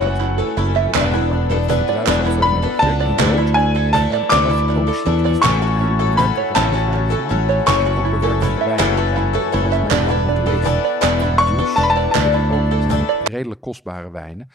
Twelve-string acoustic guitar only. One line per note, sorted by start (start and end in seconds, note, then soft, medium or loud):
0.01 0.39 E3 soft
0.01 0.38 A3 soft
0.01 0.38 C#4 medium
0.01 0.37 A4 medium
0.38 0.56 E3 soft
0.38 0.56 A3 soft
0.38 0.56 C#4 medium
0.38 0.57 A4 medium
0.57 0.93 E3 medium
0.57 0.94 A3 medium
0.57 0.95 C#4 medium
0.57 0.95 A4 medium
0.95 1.13 E3 medium
0.95 1.13 B3 medium
0.95 1.14 D4 loud
0.95 1.12 A4 medium
1.14 1.51 B3 soft
1.14 1.50 D4 medium
1.14 1.49 A4 medium
1.50 1.68 B3 soft
1.50 1.69 D4 medium
1.50 1.69 A4 medium
1.68 2.06 E3 medium
1.68 2.06 B3 medium
1.68 2.07 D4 medium
1.68 2.08 A4 medium
2.07 2.26 E3 medium
2.07 2.26 B3 medium
2.07 2.25 D4 loud
2.07 2.24 A4 loud
2.26 2.63 B3 soft
2.26 2.62 D4 soft
2.26 2.61 A4 medium
2.62 2.80 B3 medium
2.62 2.81 D4 medium
2.62 2.81 A4 medium
2.81 3.17 E3 medium
2.81 3.18 B3 medium
2.81 3.19 D4 medium
2.81 3.18 A4 medium
3.18 3.37 D3 medium
3.18 3.38 E3 medium
3.18 3.38 A3 medium
3.18 3.37 E4 medium
3.18 3.36 A4 medium
3.37 3.76 A3 soft
3.37 3.75 E4 soft
3.37 3.73 A4 medium
3.75 3.93 A3 soft
3.75 3.93 E4 soft
3.75 3.94 A4 soft
3.93 4.30 E3 medium
3.93 4.30 A3 medium
3.93 4.31 E4 medium
3.93 4.31 A4 medium
4.31 4.50 D3 medium
4.31 4.50 E3 medium
4.31 4.50 A3 medium
4.31 4.50 E4 medium
4.31 4.49 A4 medium
4.50 4.88 A3 soft
4.50 4.87 E4 medium
4.50 4.86 A4 medium
4.87 5.05 A3 soft
4.87 5.05 E4 medium
4.87 5.06 A4 medium
5.06 5.42 E3 medium
5.06 5.42 A3 medium
5.06 5.44 E4 medium
5.06 5.43 A4 medium
5.43 5.62 A2 medium
5.43 5.62 E3 medium
5.43 5.62 F#3 medium
5.43 5.61 A3 medium
5.43 5.61 C#4 medium
5.43 5.60 A4 medium
5.62 6.00 F#3 medium
5.62 5.99 A3 soft
5.62 5.99 C#4 soft
5.62 5.98 A4 medium
5.99 6.17 F#3 soft
5.99 6.17 A3 soft
5.99 6.18 C#4 medium
5.99 6.18 A4 soft
6.18 6.54 F#3 medium
6.18 6.54 A3 medium
6.18 6.54 C#4 medium
6.18 6.55 A4 medium
6.55 6.74 A2 medium
6.55 6.74 E3 medium
6.55 6.73 F#3 medium
6.55 6.73 A3 medium
6.55 6.72 C#4 loud
6.55 6.71 A4 medium
6.72 7.11 F#3 soft
6.72 7.10 A3 soft
6.72 7.10 C#4 medium
6.72 7.09 A4 medium
7.10 7.28 F#3 soft
7.10 7.29 A3 soft
7.10 7.29 C#4 soft
7.10 7.29 A4 medium
7.29 7.66 F#3 medium
7.29 7.66 A3 medium
7.29 7.66 C#4 medium
7.29 7.66 A4 medium
7.66 7.85 F#2 medium
7.66 7.86 C#3 medium
7.66 7.86 E3 medium
7.66 7.85 A3 medium
7.66 7.85 C#4 medium
7.66 7.84 A4 medium
7.85 8.22 E3 soft
7.85 8.22 A3 soft
7.85 8.22 C#4 medium
7.85 8.21 A4 medium
8.22 8.40 E3 soft
8.22 8.41 A3 soft
8.22 8.41 C#4 medium
8.22 8.41 A4 medium
8.41 8.78 E3 medium
8.41 8.78 A3 medium
8.41 8.78 C#4 medium
8.41 8.78 A4 medium
8.78 8.97 F#2 loud
8.78 8.98 C#3 loud
8.78 8.97 E3 loud
8.78 8.97 A3 medium
8.78 8.97 C#4 loud
8.78 8.96 A4 loud
8.97 9.34 E3 medium
8.97 9.34 A3 medium
8.97 9.33 C#4 medium
8.97 9.32 A4 medium
9.33 9.51 E3 soft
9.33 9.52 A3 medium
9.33 9.52 C#4 medium
9.33 9.53 A4 medium
9.52 9.89 E3 medium
9.52 9.90 A3 medium
9.52 9.91 C#4 medium
9.52 9.90 A4 medium
9.90 10.09 E3 medium
9.90 10.10 B3 medium
9.90 10.09 D4 medium
9.90 10.07 A4 loud
10.09 10.47 B3 medium
10.09 10.45 D4 medium
10.09 10.45 A4 medium
10.46 10.64 B3 soft
10.46 10.65 D4 medium
10.46 10.65 A4 medium
10.64 11.00 E3 medium
10.64 11.00 B3 medium
10.64 11.01 D4 medium
10.64 11.01 A4 medium
11.01 11.21 E3 loud
11.01 11.21 B3 medium
11.01 11.20 D4 medium
11.01 11.19 A4 loud
11.20 11.59 B3 soft
11.20 11.58 D4 medium
11.20 11.57 A4 medium
11.58 11.76 B3 medium
11.58 11.77 D4 soft
11.58 11.77 A4 medium
11.77 12.13 E3 medium
11.77 12.14 B3 medium
11.77 12.14 D4 medium
11.77 12.14 A4 medium
12.14 12.33 D3 medium
12.14 12.33 E3 medium
12.14 12.33 A3 medium
12.14 12.32 D4 medium
12.14 12.31 A4 medium
12.32 12.72 A3 soft
12.32 12.71 D4 medium
12.32 12.70 A4 medium
12.71 12.89 A3 soft
12.71 12.90 D4 soft
12.71 12.90 A4 medium
12.89 13.26 E3 medium
12.89 13.26 A3 medium
12.89 13.26 D4 medium
12.89 13.27 A4 medium